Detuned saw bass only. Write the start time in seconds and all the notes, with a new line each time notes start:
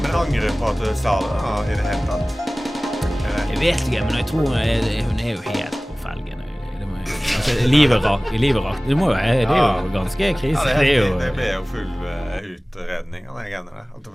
Already playing: G1
0.13 F1
0.67 F1
0.85 C2
1.13 G#1
2.11 F1
3.02 F1
3.56 F1
3.74 C2
4.02 G#1
5.00 F1
5.91 D1
11.69 F1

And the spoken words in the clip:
Men angrer på at du sa det da, i det hele tatt? Jeg vet ikke, men jeg tror jeg, hun er jo helt på felgen. Det, må, altså, livet rakt. livet. Det, må det er jo ganske krise. Ja, det, jo, det ble jo full eh, utredning av de greiene der, holdt jeg